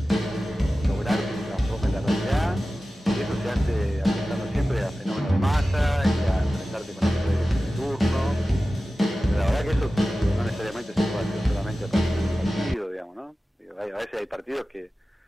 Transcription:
0.10 A1, snare, open hi-hat
0.35 open hi-hat
0.59 D2, kick, open hi-hat
0.85 A1, kick, open hi-hat
1.09 snare, open hi-hat
1.34 open hi-hat
1.59 kick, open hi-hat
1.83 A1, kick, open hi-hat
2.07 A1, snare, open hi-hat
2.32 G2, kick, open hi-hat
2.57 muted fingered electric bass stroke, open hi-hat
2.82 open hi-hat
3.06 A1, snare, open hi-hat
3.31 A1, open hi-hat
3.44 snare
3.56 D2, kick, open hi-hat
3.81 open hi-hat
4.05 A1, snare, open hi-hat
4.31 open hi-hat
4.55 C2, kick, open hi-hat
4.81 open hi-hat
5.05 snare
5.17 high tom
5.28 G2, mid tom
5.42 floor tom
5.54 kick, open hi-hat, splash
5.78 E1, kick, open hi-hat
6.03 E1, snare, open hi-hat
6.28 D2, kick, open hi-hat
6.41 snare
6.51 muted fingered electric bass stroke, open hi-hat
6.77 open hi-hat
7.01 E1, snare, open hi-hat
7.25 E1, open hi-hat
7.40 snare
7.51 A1, kick, open hi-hat
7.76 open hi-hat
8.00 E1, snare, open hi-hat
8.25 open hi-hat
8.38 snare
8.49 G1, kick, open hi-hat
8.75 open hi-hat
8.99 snare, open hi-hat
9.24 D2, kick, open hi-hat
9.48 kick, open hi-hat
9.73 A1, kick, open hi-hat
9.97 A1, snare, open hi-hat
10.22 G2, kick, open hi-hat
10.35 snare
10.47 muted fingered electric bass stroke, open hi-hat
10.72 open hi-hat
10.96 A1, snare, open hi-hat
11.21 A1, open hi-hat
11.33 snare
11.45 A1, kick, open hi-hat
11.70 open hi-hat
11.93 E1, snare, open hi-hat
12.19 open hi-hat
12.44 A1, snare
12.57 snare
12.69 E1

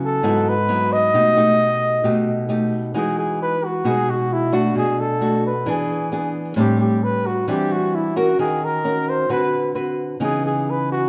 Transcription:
Already playing: C#3 F#3 B3 E4
0.05 A4
0.23 G#2 F#3 B3 E4
0.49 B4
0.69 F#3 B3 E4
0.93 D#5
1.14 B2 A3 D#4 G4
1.37 A3 D#4 G4
2.04 B2 A3 D#4 G4
2.49 A3 D#4 G4
2.94 E3 G#3 D#4 F#4 G#4
3.19 G#4
3.42 B4
3.65 F#4
3.84 B2 G#3 D#4 F#4 G#4
4.10 F#4
4.33 E4
4.52 A3 D4 F#4
4.75 B2 G#4
5.00 A4
5.21 A3 D4 F#4
5.46 B4
5.66 E3 B3 D4 G#4
6.12 B3 D4 G#4
6.56 A2 G3 C4 D4 G4
6.80 G4
7.04 B4
7.26 F#4
7.48 E3 G3 C4 D4 G4
7.72 F#4
7.95 E4
8.16 C#4 F#4 A#4
8.39 D#3 G#4
8.64 A#4
8.84 C#4 F#4 A#4
9.09 C5
9.29 D3 C4 F#4 B4
9.75 C4 F#4 B4
10.20 C#3 E3 B3 D#4 G#4
10.46 G#4
10.70 B4
10.92 F#4

